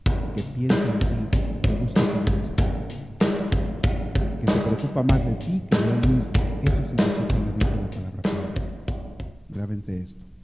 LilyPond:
\new DrumStaff \with { instrumentName = "Drums" } \drummode { \time 4/4 \tempo 4 = 95 <hh bd>8 hh8 <hh sn>8 <hh bd>8 <hh bd>8 <hh bd>8 <hh sn>8 <hh bd>8 | <hh bd>8 hh8 <hh sn>8 <hh bd>8 <hh bd>8 <hh bd>8 <hh sn>8 hh8 | <hh bd>8 hh8 <hh sn>8 <hh bd>8 <hh bd>8 <hh bd>8 <hh sn>8 <hh bd>8 | <hh bd>8 hh8 <hh sn>8 <hh bd>8 <hh bd>8 <hh bd>8 sn16 tommh16 toml16 tomfh16 | }